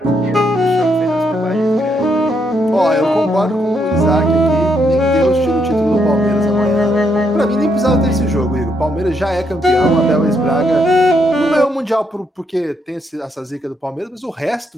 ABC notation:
X:1
M:4/4
L:1/16
Q:"Swing" 1/4=61
K:E
V:1 name="Tenor saxophone"
z G F E D F, A, C D B, A, C D F, A, C | D E D =C ^C =C B, A, G,8- | G,4 z3 F E G, B, E F E =D ^B, |]
V:2 name="Grand piano"
G z12 z3 | z8 z2 d c B G F E | z16 |]
V:3 name="Grand piano" clef=bass
[B,,F,A,CD]8 [G,B,D]8 | [E,,E,F,G,D]8 [F,G,B,E]8 | [D,,D,F,C]8 [G,,E,F,B,^B,]8 |]